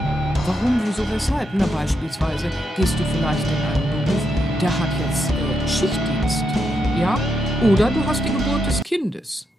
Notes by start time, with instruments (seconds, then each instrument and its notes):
Already playing: lead electric guitar G5
0.05 fingered electric bass D1, distorted electric guitar D2
0.35 fingered electric bass B0, kick, crash
0.66 crash
0.84 snare
0.97 fingered electric bass D1, crash
1.28 kick, crash
1.59 fingered electric bass F#1, snare, crash
1.90 kick, crash
2.21 fingered electric bass F#1, lead electric guitar B4, kick, crash
2.52 crash
2.81 fingered electric bass D1, distorted electric guitar D2 A2 D3, lead electric guitar D5, kick, crash
3.14 crash
3.32 snare
3.44 fingered electric bass A1, crash
3.75 kick, crash
4.06 fingered electric bass C2, distorted electric guitar D2 A2 D3, lead electric guitar E5, snare, crash
4.36 distorted electric guitar D2 A2 D3, kick, crash
4.67 fingered electric bass B1, distorted electric guitar D2 A2, crash
4.71 distorted electric guitar D3
4.98 crash
5.28 fingered electric bass D1, distorted electric guitar D2 A2 D3, kick, crash
5.32 lead electric guitar D5
5.60 crash
5.78 snare
5.91 fingered electric bass A1, lead electric guitar E5, crash
6.23 lead electric guitar F#5, kick, crash
6.52 fingered electric bass C2, distorted electric guitar D2 A2 D3, snare, crash
6.83 distorted electric guitar D2 A2 D3, kick, crash
7.14 fingered electric bass D1, distorted electric guitar D2 A2, lead electric guitar D5, crash
7.18 distorted electric guitar D3
7.46 crash
7.76 fingered electric bass C1, distorted electric guitar C2 G2, lead electric guitar E5, kick, crash
7.81 distorted electric guitar C3
8.08 crash
8.26 snare
8.39 fingered electric bass G1, crash
8.69 kick, crash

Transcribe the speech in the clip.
Warum, wieso, weshalb? Na, beispielsweise gehst du vielleicht in einen Beruf, der hat jetzt äh, Schichtdienst. Ja? Oder mhm. du hast die Geburt des Kindes.